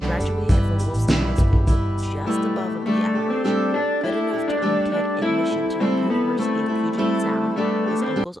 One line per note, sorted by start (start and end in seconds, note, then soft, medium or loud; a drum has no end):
0.00 0.14 B1 medium
0.00 0.47 D3 medium
0.00 0.20 G3 medium
0.00 2.82 G3 medium
0.00 0.46 A3 medium
0.00 0.20 B3 loud
0.00 0.47 B3 medium
0.00 0.20 D4 medium
0.00 0.19 G4 medium
0.00 2.82 G4 medium
0.00 0.18 A4 loud
0.19 0.44 F#1 medium
0.19 0.50 D4 soft
0.19 0.50 G4 medium
0.19 0.49 A4 medium
0.19 shaker medium
0.49 0.86 G1 loud
0.49 2.83 B2 medium
0.49 2.83 E3 medium
0.49 0.79 G3 medium
0.49 2.83 E4 medium
0.49 0.79 E4 medium
0.49 0.79 G4 medium
0.49 0.78 B4 medium
0.49 kick loud
0.49 shaker medium
0.79 1.08 E4 soft
0.79 1.09 G4 medium
0.79 1.09 B4 medium
0.79 shaker medium
0.93 1.06 A1 medium
0.93 shaker soft
1.08 1.32 B1 medium
1.08 1.38 G3 medium
1.08 1.39 E4 loud
1.08 1.38 G4 medium
1.08 1.37 B4 loud
1.08 snare loud
1.08 shaker medium
1.38 2.23 G1 loud
1.38 1.66 E4 medium
1.38 1.67 G4 medium
1.38 1.68 B4 medium
1.38 kick medium
1.38 shaker soft
1.53 kick medium
1.67 2.26 G3 medium
1.67 2.26 E4 medium
1.67 2.27 G4 medium
1.67 2.27 B4 medium
1.67 kick medium
1.67 shaker medium
1.98 shaker soft
2.26 2.56 G3 medium
2.26 2.85 A3 medium
2.26 2.56 E4 loud
2.26 2.56 G4 medium
2.26 2.55 B4 loud
2.56 2.86 E4 soft
2.56 2.86 G4 medium
2.56 2.85 B4 medium
2.86 3.15 G3 medium
2.86 3.27 A3 loud
2.86 3.15 A3 medium
2.86 3.16 D4 medium
2.86 5.19 G4 medium
2.86 3.15 G4 medium
2.86 7.53 A4 medium
2.86 3.14 A4 loud
2.86 5.19 D5 medium
2.86 8.24 A5 medium
3.15 3.44 D4 soft
3.15 3.44 G4 medium
3.15 3.44 A4 medium
3.30 3.75 C4 medium
3.44 3.74 G3 medium
3.44 3.74 A3 medium
3.44 3.74 D4 loud
3.44 3.74 G4 loud
3.44 3.73 A4 medium
3.74 4.03 D4 loud
3.74 4.03 D4 medium
3.74 4.04 G4 medium
3.74 4.03 A4 medium
4.04 4.33 A3 medium
4.04 4.33 D4 medium
4.04 4.49 E4 loud
4.04 4.32 G4 medium
4.04 4.32 A4 medium
4.33 4.62 D4 soft
4.33 4.62 G4 medium
4.33 4.62 A4 medium
4.48 4.91 D4 loud
4.62 5.20 G3 medium
4.62 5.21 A3 medium
4.62 5.21 D4 medium
4.62 5.22 G4 medium
4.62 5.22 A4 medium
4.92 5.22 D4 loud
5.21 5.51 G3 medium
5.21 7.55 G3 medium
5.21 5.51 A3 medium
5.21 5.51 C4 medium
5.21 5.82 E4 loud
5.21 5.51 E4 medium
5.21 7.55 E4 medium
5.21 5.50 A4 medium
5.21 7.55 C5 medium
5.51 5.80 C4 soft
5.51 5.81 E4 medium
5.51 5.80 A4 medium
5.80 6.10 G3 medium
5.80 6.10 A3 medium
5.80 6.10 C4 loud
5.80 6.10 C4 medium
5.80 6.09 E4 loud
5.80 6.08 A4 medium
6.10 6.39 B3 loud
6.10 6.38 C4 soft
6.10 6.39 E4 medium
6.10 6.39 A4 medium
6.38 6.68 A3 medium
6.38 6.96 A3 medium
6.38 6.68 C4 medium
6.38 6.68 E4 medium
6.38 6.67 A4 medium
6.68 6.97 C4 soft
6.68 6.98 E4 medium
6.68 6.98 A4 medium
6.98 7.56 G3 medium
6.98 7.55 A3 medium
6.98 7.57 A3 loud
6.98 7.57 C4 medium
6.98 7.57 E4 loud
6.98 7.58 A4 loud
7.56 7.86 G3 medium
7.56 8.02 A3 loud
7.56 7.86 B3 medium
7.56 7.86 D4 medium
7.56 8.24 G4 medium
7.56 7.87 G4 medium
7.56 7.85 A4 medium
7.56 8.24 B4 medium
7.56 8.24 D5 medium
7.86 8.16 D4 medium
7.86 8.16 G4 medium
7.86 8.15 A4 medium
8.02 8.24 C4 loud
8.16 8.24 G3 medium
8.16 8.24 B3 loud
8.16 8.24 D4 medium
8.16 8.24 G4 medium
8.16 8.24 A4 loud